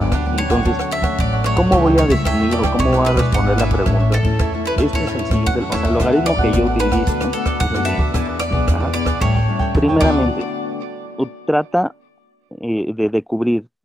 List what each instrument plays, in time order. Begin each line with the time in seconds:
Already playing: nylon-string guitar F#3 B3 D4, mandolin D5
0.12 upright bass D2, nylon-string guitar D3, cavaquinho D4 G4 B4 F#5, kick, cross-stick, ride
0.26 nylon-string guitar F#3 B3 D4, cavaquinho G4 B4 F#5
0.37 cavaquinho D4 G4 B4 F#5, mandolin C#5, ride
0.48 upright bass A1, nylon-string guitar F#3 A3 C#4, cavaquinho G4 B4 F#5, kick, cross-stick, ride
0.65 upright bass D2, nylon-string guitar D3, cavaquinho D4 A4 C#5 F#5, kick, ride
0.79 cavaquinho A4 C#5 F#5, cross-stick
0.91 mandolin E5, muted cavaquinho stroke, ride
1.02 upright bass D3, nylon-string guitar F#3 A3 C#4, cavaquinho A4 C#5 F#5, kick, cross-stick, ride
1.18 upright bass A1, nylon-string guitar A2, mandolin D5, kick, ride
1.32 cavaquinho A4 C#5 F#5
1.43 nylon-string guitar F#3 A3 C#4, cavaquinho D4 A4 C#5 F#5, mandolin C#5, cross-stick, ride
1.57 cavaquinho A4 C#5 F#5, kick, ride
1.72 upright bass C#2, nylon-string guitar C#3 G3 A3 E4, cavaquinho G4 A4 C#5 G5, kick, cross-stick, ride
1.85 cavaquinho A4 C#5 G5
1.98 mandolin C#5, muted cavaquinho stroke, cross-stick, ride
2.09 upright bass C#2, nylon-string guitar G3 A3 E4, mandolin E5, kick, ride
2.24 upright bass E2, nylon-string guitar C#3, cavaquinho G4 A4 C#5 G5, mandolin E5, kick, cross-stick, ride
2.39 nylon-string guitar G3 A3 E4, cavaquinho A4 C#5 G5
2.51 cavaquinho G4 A4 C#5 G5, mandolin D5, ride
2.62 upright bass C#2, nylon-string guitar G#3 D4 E4, cavaquinho A4 C#5 G5, kick, cross-stick, ride
2.79 upright bass B1, nylon-string guitar B2, cavaquinho E4 G#4 B4 D5, mandolin C#5, kick, ride
2.93 cavaquinho G#4 B4 D5, cross-stick
3.05 mandolin B4, ride
3.15 upright bass B2, nylon-string guitar G#3 D4 E4, cavaquinho G#4 B4 D5, mandolin B4, kick, cross-stick, ride
3.32 upright bass G#1, nylon-string guitar B2, mandolin F#5, kick, ride
3.46 cavaquinho G#4 B4 D5
3.58 nylon-string guitar G#3 D4 E4, cavaquinho E4 G#4 B4 D5, mandolin E5, cross-stick, ride
3.71 cavaquinho G#4 B4 D5, kick, ride
3.86 upright bass A1, nylon-string guitar A2 A3 C#4 E4, cavaquinho E4 A4 C#5 E5, kick, cross-stick, ride
4.00 cavaquinho A4 C#5 E5
4.12 mandolin A4, muted cavaquinho stroke, cross-stick, ride
4.23 upright bass A1, nylon-string guitar A3 C#4 E4, kick, ride
4.39 upright bass E2, nylon-string guitar E3, cavaquinho E4 A4 C#5 E5, kick, cross-stick, ride
4.53 nylon-string guitar A3 C#4 E4, cavaquinho A4 C#5 E5
4.65 cavaquinho E4 A4 C#5 E5, mandolin B4, ride
4.76 upright bass E2, nylon-string guitar A3 C#4 E4, cavaquinho C#5 E5, kick, cross-stick, ride
4.81 cavaquinho A4
4.93 nylon-string guitar A2 A3 C#4 E4, cavaquinho E4 A4 C#5 E5, mandolin C#5, kick, ride
5.07 cavaquinho A4 C#5 E5, cross-stick
5.19 muted cavaquinho stroke, ride
5.30 upright bass A2, nylon-string guitar A3 C#4 E4, cavaquinho C#5 E5, kick, cross-stick, ride
5.34 cavaquinho A4
5.46 upright bass F#2, nylon-string guitar E3, mandolin F#5, kick, ride
5.61 cavaquinho A4 C#5 E5
5.72 upright bass E2, nylon-string guitar A3 C#4 E4, cavaquinho E4 A4 C#5 E5, mandolin E5, cross-stick, ride
5.84 cavaquinho A4 C#5 E5, kick, ride
6.00 upright bass D2, nylon-string guitar D3 A3 B3 F#4, cavaquinho D4 A4 B4 F#5, kick, cross-stick, closed hi-hat
6.15 cavaquinho A4 B4 F#5
6.26 mandolin D5, muted cavaquinho stroke, cross-stick, closed hi-hat
6.36 upright bass A1, nylon-string guitar A3 B3 F#4, cavaquinho A4 B4 F#5, kick
6.53 upright bass A1, nylon-string guitar A2, kick, cross-stick, closed hi-hat
6.68 cavaquinho A4 B4 F#5
6.79 nylon-string guitar A3 B3 F#4, cavaquinho D4 A4 B4 F#5, mandolin B4, closed hi-hat
6.92 cavaquinho A4 B4 F#5, kick, cross-stick, closed hi-hat
7.07 upright bass D2, nylon-string guitar D3 A3 B3 F#4, cavaquinho D4 A4 B4 D5, kick, closed hi-hat
7.21 cavaquinho A4 B4 D5, cross-stick, closed hi-hat
7.33 nylon-string guitar A3 B3 F#4, mandolin A4, closed hi-hat
7.46 cavaquinho A4 B4 D5, kick, cross-stick, closed hi-hat
7.60 upright bass F#2, nylon-string guitar D3, mandolin F#5, kick, closed hi-hat
7.74 nylon-string guitar A3 B3 F#4, cavaquinho A4 B4 D5, cross-stick
7.85 cavaquinho D4 A4 B4 D5, mandolin E5, closed hi-hat
7.97 upright bass D2, cavaquinho A4 B4 D5, kick
8.14 upright bass E2, nylon-string guitar E3 B3 D4 G#4, cavaquinho E4 G#4 B4 D5, kick, cross-stick, closed hi-hat
8.28 cavaquinho G#4 B4 D5
8.39 mandolin D5, muted cavaquinho stroke, cross-stick, closed hi-hat
8.51 upright bass B1, nylon-string guitar B3 D4 G#4, cavaquinho G#4 B4 D5, kick
8.67 upright bass E2, nylon-string guitar B2, kick, cross-stick, closed hi-hat
8.81 cavaquinho G#4 B4 D5
8.93 nylon-string guitar B3 D4 G#4, cavaquinho E4 G#4 B4 D5, mandolin D5, closed hi-hat
9.05 cavaquinho G#4 B4 D5, kick, cross-stick, closed hi-hat
9.20 upright bass A1, nylon-string guitar A2 G3 C#4 E4, cavaquinho E4 A4 C#5 G5, mandolin C#5, kick
9.35 cavaquinho A4 C#5 G5, kick
9.48 nylon-string guitar G3 C#4 E4
9.59 cavaquinho A4 C#5 G5, kick
9.75 upright bass E2, nylon-string guitar E3, kick
9.88 nylon-string guitar G3 C#4 E4, cavaquinho A4 C#5 G5
10.00 upright bass D2, nylon-string guitar D3 A3 B3 F#4, cavaquinho D4 A4 B4 F#5, mandolin D5, kick, crash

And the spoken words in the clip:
Entonces, ¿cómo voy a definir o cómo voy a responder la pregunta? Este es el siguiente, o sea, el logaritmo que yo utilizo es el siguiente. Primeramente, trata eh, de, cubrir